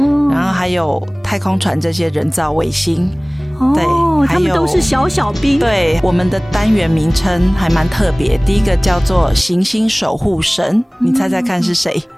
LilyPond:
<<
  \new Staff \with { instrumentName = "Steel-string acoustic guitar" } { \time 4/4 \key c \lydian \tempo 4 = 102 r1 | r1 | <d e a d' fis' d''>8 <a d' fis' d''>8 <d e a d' fis' d''>8 <a d' fis' d''>16 <a d' fis' d''>8 <a d' fis' d''>16 <a d' fis' d''>16 <a d' fis' d''>16 <d e a d' fis' d''>8 <a d' fis' d''>8 | <e b e' g' b'>8 <b e' g' b'>8 <e b e' g' b'>8 <b e' g' b'>16 <e' g' b'>8 <e' g' b'>16 <b e' g' b'>16 <e' g' b'>16 <e b e' g' b'>8 <b e' g' b'>8 | }
  \new Staff \with { instrumentName = "Steel-string acoustic guitar" } { \clef bass \time 4/4 \key c \lydian g1 | r1 | r1 | r1 | }
  \new Staff \with { instrumentName = "String section" } { \clef bass \time 4/4 \key c \lydian << { r1 | r1 | <d fis a fis'>1 | <b, e g g'>1 | } \\ { r1 | r1 | e'1~ | e'1 | } >> }
  \new Staff \with { instrumentName = "Fingered electric bass" } { \clef bass \time 4/4 \key c \lydian c,4 g,4 g,2 | g,,4 d,4 d,2 | d,4 a,,4 a,,2 | e,4 b,,4 b,,2 | }
  \new DrumStaff \with { instrumentName = "Drums" } \drummode { \time 4/4 r4 r4 r4 r4 | r4 r4 r4 r4 | <bd tomfh>4 <bd sn>8 tomfh8 <bd tomfh>4 <bd sn>8 tomfh8 | <bd tomfh>8 bd8 <bd sn>8 <bd tomfh>8 <bd tomfh>16 bd16 bd16 bd16 <bd sn>16 bd16 <bd tomfh>16 bd32 bd32 | }
>>